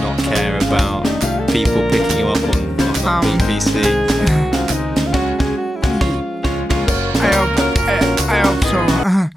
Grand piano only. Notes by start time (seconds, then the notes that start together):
Already playing: C#3 G#3 C#4 F4 D#5
0.25 G#3 C#4 F4 C#5
0.68 G#3 C#4 F4 C#5
1.03 A3 D#4 G4 D5
1.21 A3 D#4 G4 F5
1.64 A#2 A#3 D4 F4 D5
1.99 A#3 D4 F4 F5
2.43 A#3 D4 F4 D5
2.53 D#3
2.78 G3 C#4 F4 C5
2.97 G4 D#5
3.23 A#4 G5
3.39 G#2 G#3 C4 D#4 C5
3.74 G#3 C4 D#4 C5
4.17 G#3 C4 D#4 D#5
4.51 G#3 C4 D#4 F#4
4.69 G#3 C4 D#4 D#5
5.13 C#3 G#3 C#4 F#4 C#5
5.39 G#3 C#4 F#4
5.82 G#3 C#4 F#4
6.43 G#3 C#4 F4
6.69 G#3 C#4 F4
6.87 A#3 F4 F#4 C#5
7.22 A#3 F4 F#4 C#5
7.57 A#3 F4 F#4 C#5
8.01 A#3 F4 F#4 C#5
8.31 A#3 F4 F#4 A#4
8.61 G#2 B3 E4 G#4 D#5
8.96 B3 E4 G#4 F#5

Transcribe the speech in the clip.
not care about people picking you up on on not being Um, PC? Yeah. I hope I I hope so.